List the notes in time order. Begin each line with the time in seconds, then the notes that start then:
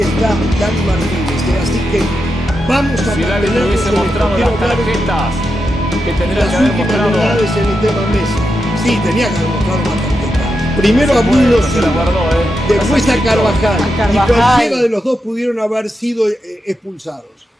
Already playing: E1 E2 B2 E3
0.02 E2 B2 E3 G#3 B3 E4, snare, tambourine
0.06 E3
0.17 snare
0.29 snare
0.41 snare
0.50 E1 E2 B2 E3 G#3 B3 G#4, kick, crash
0.55 E3
0.77 E3 G#3 B3 G#4, open hi-hat, tambourine
0.89 kick, tambourine
1.00 E1 E2 B2 E3 G#3 B3, snare, open hi-hat, tambourine
1.04 G#4
1.14 tambourine
1.26 E3 G#3 B3 G#4, snare, open hi-hat, tambourine
1.37 tambourine
1.50 E1 E2 B2 E3 G#3 B3 G#4, kick, open hi-hat
1.61 snare, tambourine
1.73 B2 E3 G#3 B3 G#4, open hi-hat, tambourine
1.77 E2
1.98 E2 B2 E3 G#3 B3 G#4, snare, open hi-hat, tambourine
2.02 E3
2.22 E3 G#3 B3 G#4, open hi-hat, tambourine
2.48 E1 E2 G#5, kick, ride
2.72 E1 E3 G#3, ride
2.97 G#3 C#4, snare, ride
3.04 F#5
3.22 E3 E4 F#5, ride
3.46 E1 G#3 C#4 E5, ride
3.70 G#3 C#4, kick, ride
3.95 E4, snare, ride
4.19 G#3 C#4 B4, kick, ride
4.44 E1 E2 C#5, kick, ride
4.68 E1 E3 G#3 B4, ride
4.92 G#3 C#4, snare, ride
5.17 E3 E4, ride
5.41 E1 G#3 C#4, ride
5.66 G#3 C#4, kick, ride
5.90 E4, snare, ride
6.15 G#3 C#4, kick, ride
6.39 A1 A2 G#5, kick, ride
6.63 A1 E3 G#3, ride
6.88 G#3 C#4, snare, ride
7.12 E3 E4 F#5, ride
7.38 A1 G#3 C#4 E5, ride
7.62 G#3 C#4, kick, ride
7.86 E4, snare, ride
8.11 G#3 C#4 B4, kick, ride
8.35 A1 A2 C#5, kick, ride
8.60 E3 G#3 B4, ride
8.64 A1
8.86 G#3 C#4, snare, ride
9.10 E3 E4, ride
9.35 A1 G#3 C#4, ride
9.60 G#3 C#4, kick, ride
9.84 F#1 E4, snare, ride
10.09 E1 G#3 C#4, kick, ride
10.33 E1 E2 B2 E3 G#5, kick, ride
10.58 E1 E3 G#3, ride
10.82 E2 B2 E3 G#3 C#4, snare, ride
11.07 E2 B2 E3 E4, ride
11.12 F#5
11.31 E1 E2 B2 E3 G#3 C#4 E5, ride
11.55 G#3 C#4, kick, ride
11.80 E2 B2 E3 E4, snare, ride
12.05 E2 B2 E3 G#3 C#4, kick, ride
12.10 B4
12.29 E1 E2 B2 E3, kick, ride
12.34 C#5
12.55 E1 E3 G#3 B4, ride
12.79 E2 B2 E3 G#3 C#4, snare, ride
13.04 E2 B2 E3 E4, ride
13.29 E1 E2 B2 E3 G#3 C#4, ride
13.55 G#3 C#4, kick, ride
13.79 E2 B2 E3 E4, snare, ride
14.04 E2 B2 E3 G#3 C#4, kick, ride
14.27 A1 A2 E3 G#5, kick, ride
14.52 A1 E3 G#3, ride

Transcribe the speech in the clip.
está Dani Martínez. eh. Así que vamos a Si el árbitro hubiese mostrado las tarjetas que tendría las que haber últimas mostrado. novedades en el tema Messi. Sí, tenía que haber mostrado más tarjeta. Primero a Bruno se la Silva, guardó, ¿eh? después a. Carvajal, A Carvajal. Y cualquiera de los dos pudieron haber sido eh, expulsados.